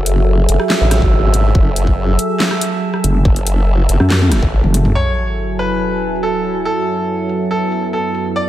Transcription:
Already playing: F#1 F#3 F#4 G#4 A4 E5
0.06 closed hi-hat
0.49 F#1, closed hi-hat
0.60 cross-stick
0.70 snare, clap
0.81 A1
0.91 cross-stick, snare, closed hi-hat
1.02 G#1, kick
1.34 closed hi-hat
1.55 F#1, kick
1.76 closed hi-hat
1.87 kick
2.19 closed hi-hat
2.40 snare, clap
2.51 cross-stick
2.61 closed hi-hat
2.94 cross-stick
3.04 F#1, closed hi-hat
3.25 F#1, kick
3.36 closed hi-hat
3.47 closed hi-hat
3.89 F#1, closed hi-hat
4.00 F#2, cross-stick
4.10 snare, clap
4.32 cross-stick, snare, closed hi-hat
4.42 A1, kick
4.64 F#1, high tom
4.74 closed hi-hat, mid tom
4.85 mid tom
4.95 F#2 F#3 E4 A4 C#5 G#5, sub drop
5.17 closed hi-hat
5.59 B4, closed hi-hat
6.02 closed hi-hat
6.23 A4
6.44 closed hi-hat
6.65 B3 A4
6.87 closed hi-hat
7.29 closed hi-hat
7.51 A4
7.72 closed hi-hat
7.93 A4
8.15 closed hi-hat
8.36 E2 E3 D4 F#4 G#4 D5

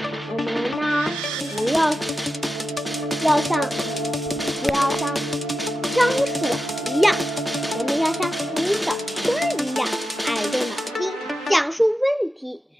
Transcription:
Already playing: D4 A4 E5 A5
0.04 D5, closed hi-hat
0.12 snare
0.22 closed hi-hat
0.38 D4, closed hi-hat
0.47 snare
0.55 D4, snare, closed hi-hat
0.64 snare
0.72 D4, closed hi-hat, reverse cymbal
0.81 snare
0.90 closed hi-hat
1.06 F4, snare, closed hi-hat
1.24 D5, closed hi-hat
1.33 closed hi-hat
1.41 D4 A4 E5 F5, closed hi-hat
1.50 closed hi-hat
1.58 A4, closed hi-hat
1.66 snare
1.75 D5, snare, closed hi-hat
1.83 closed hi-hat
1.91 closed hi-hat
2.01 snare
2.09 D4, closed hi-hat
2.18 snare, closed hi-hat
2.26 D4, closed hi-hat
2.35 closed hi-hat
2.43 D4, snare, closed hi-hat
2.60 A4, closed hi-hat
2.69 closed hi-hat
2.77 D5, closed hi-hat
2.85 snare
2.94 closed hi-hat
3.11 D4, snare, closed hi-hat
3.20 snare, closed hi-hat
3.28 D4, snare, closed hi-hat
3.36 snare
3.45 D4, closed hi-hat
3.54 closed hi-hat
3.62 A4, closed hi-hat
3.71 snare, closed hi-hat
3.79 D5, snare, closed hi-hat
3.88 closed hi-hat
3.96 closed hi-hat
4.04 closed hi-hat
4.13 D4, closed hi-hat
4.22 closed hi-hat
4.30 D4, closed hi-hat
4.39 snare
4.48 D4, snare, closed hi-hat
4.56 closed hi-hat
4.64 A4, closed hi-hat
4.74 snare
4.81 D5, closed hi-hat
4.90 snare, closed hi-hat
4.99 closed hi-hat
5.07 closed hi-hat
5.16 D4, snare, closed hi-hat
5.33 D4, closed hi-hat
5.41 closed hi-hat
5.49 D4, closed hi-hat
5.59 snare
5.66 A4, closed hi-hat
5.84 D5, snare, closed hi-hat
5.92 snare, closed hi-hat
6.01 snare, closed hi-hat
6.09 snare
6.18 D4, closed hi-hat
6.26 closed hi-hat
6.35 D4, closed hi-hat
6.44 snare, closed hi-hat
6.52 D4, snare, closed hi-hat
6.69 A4, closed hi-hat
6.77 closed hi-hat
6.86 A4, closed hi-hat, riser
6.94 closed hi-hat
7.03 closed hi-hat
7.11 snare
7.20 D4, snare, closed hi-hat
7.29 closed hi-hat
7.36 D4, closed hi-hat
7.46 snare
7.54 D4, closed hi-hat
7.63 snare, closed hi-hat
7.71 A4, closed hi-hat
7.80 closed hi-hat
7.88 A4, snare, closed hi-hat
8.06 closed hi-hat
8.14 closed hi-hat
8.22 D4, closed hi-hat
8.32 snare
8.39 D4, closed hi-hat
8.56 D4, snare, closed hi-hat
8.65 snare, closed hi-hat
8.74 A4, snare, closed hi-hat
8.81 snare
8.91 A4, closed hi-hat
8.99 closed hi-hat
9.08 closed hi-hat
9.16 snare, closed hi-hat
9.25 D4, snare, closed hi-hat
9.33 closed hi-hat
9.42 D4, closed hi-hat
9.50 closed hi-hat
9.59 D4, closed hi-hat
9.67 closed hi-hat
9.76 A4, closed hi-hat
9.85 snare
9.93 A4, snare, closed hi-hat
10.02 closed hi-hat
10.10 closed hi-hat
10.19 snare
10.27 D4, closed hi-hat
10.36 snare, closed hi-hat
10.44 D4, closed hi-hat
10.53 snare, closed hi-hat
10.61 D4, snare, closed hi-hat
10.78 A4, closed hi-hat
10.87 closed hi-hat
10.95 A4
11.29 D4
11.46 D4

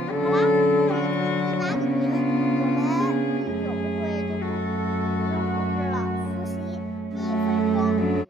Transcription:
Already playing: C#3 F4
0.11 D3 F#3 C#4 A4
0.92 F#3 C#4 F#4
1.70 C#3 B3 C#4 D4
2.13 F4
3.00 G#4
3.46 F#2 A3 C#4 G#4
4.41 A3 F#4 A4
5.33 F#4
6.25 C#4
7.15 F#2 A3 C#4 F#4
7.59 A4
8.00 F#3 D4

